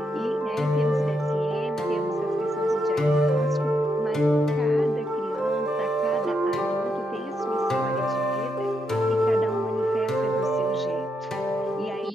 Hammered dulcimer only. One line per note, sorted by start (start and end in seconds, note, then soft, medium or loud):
0.00 0.36 F4 medium
0.00 1.50 G4 soft
0.00 1.19 A4 medium
0.00 0.40 C5 medium
0.00 0.58 D5 medium
0.41 3.05 C5 medium
0.58 0.64 D5 medium
0.65 0.73 D5 soft
0.73 0.82 D5 medium
0.83 0.89 D5 medium
0.89 0.97 D5 medium
0.97 1.06 D5 soft
1.07 2.99 D5 medium
1.20 2.38 A4 medium
1.51 2.09 G4 medium
1.79 5.16 F4 medium
2.09 4.78 G4 medium
2.38 2.45 A4 medium
2.45 2.52 A4 soft
2.53 2.61 A4 soft
2.62 2.68 A4 soft
2.68 2.75 A4 medium
2.75 2.84 A4 medium
2.85 3.60 A4 medium
3.00 5.46 D5 medium
3.31 5.38 C5 medium
3.60 5.06 A4 medium
4.17 7.91 D4 medium
4.79 6.12 G4 medium
5.07 7.99 A4 medium
5.38 7.73 C5 medium
5.67 8.03 D5 medium
6.13 6.58 G4 medium
6.26 9.64 F4 medium
6.58 6.85 G4 medium
6.86 7.15 G4 medium
7.15 7.26 G4 medium
7.27 7.32 G4 soft
7.32 7.39 G4 medium
7.39 7.45 G4 soft
7.45 7.53 G4 medium
7.53 7.61 G4 medium
7.62 9.52 G4 medium
7.73 10.13 C5 medium
7.97 10.20 F5 medium
8.03 10.42 D5 medium
8.92 9.22 A4 medium
9.22 9.82 A4 medium
9.52 11.31 G4 medium
9.83 10.89 A4 medium
10.13 12.10 C5 medium
10.43 12.10 D5 medium
10.90 12.10 A4 medium
11.32 11.92 G4 medium
11.93 12.10 G4 medium